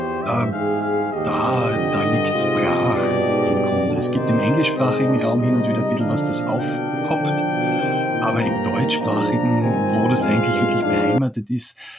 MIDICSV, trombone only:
0, 0, Header, 1, 2, 480
1, 0, Start_track
1, 0, Tempo, 606061
1, 900, Time_signature, 3, 2, 24, 8
1, 8855, End_track
2, 0, Start_track
2, 0, Title_t, "Trombone"
2, 0, Program_c, 0, 57
2, 1144, Note_on_c, 0, 48, 71
2, 1383, Note_on_c, 0, 50, 76
2, 1395, Note_off_c, 0, 48, 0
2, 1843, Note_off_c, 0, 50, 0
2, 1848, Note_on_c, 0, 48, 76
2, 2330, Note_on_c, 0, 47, 82
2, 2342, Note_off_c, 0, 48, 0
2, 3052, Note_off_c, 0, 47, 0
2, 3057, Note_on_c, 0, 50, 79
2, 3165, Note_off_c, 0, 50, 0
2, 3292, Note_on_c, 0, 51, 78
2, 3771, Note_off_c, 0, 51, 0
2, 3780, Note_on_c, 0, 56, 58
2, 4235, Note_off_c, 0, 56, 0
2, 4267, Note_on_c, 0, 55, 53
2, 4739, Note_off_c, 0, 55, 0
2, 4748, Note_on_c, 0, 53, 57
2, 5219, Note_off_c, 0, 53, 0
2, 5227, Note_on_c, 0, 50, 63
2, 5335, Note_off_c, 0, 50, 0
2, 5470, Note_on_c, 0, 51, 54
2, 5707, Note_on_c, 0, 53, 61
2, 5719, Note_off_c, 0, 51, 0
2, 6185, Note_on_c, 0, 51, 69
2, 6196, Note_off_c, 0, 53, 0
2, 6654, Note_off_c, 0, 51, 0
2, 6659, Note_on_c, 0, 53, 64
2, 6768, Note_off_c, 0, 53, 0
2, 6904, Note_on_c, 0, 51, 63
2, 7131, Note_off_c, 0, 51, 0
2, 7136, Note_on_c, 0, 53, 68
2, 7609, Note_off_c, 0, 53, 0
2, 7618, Note_on_c, 0, 51, 70
2, 8098, Note_on_c, 0, 56, 73
2, 8110, Note_off_c, 0, 51, 0
2, 8576, Note_off_c, 0, 56, 0
2, 8581, Note_on_c, 0, 53, 65
2, 8855, Note_off_c, 0, 53, 0
2, 8855, End_track
0, 0, End_of_file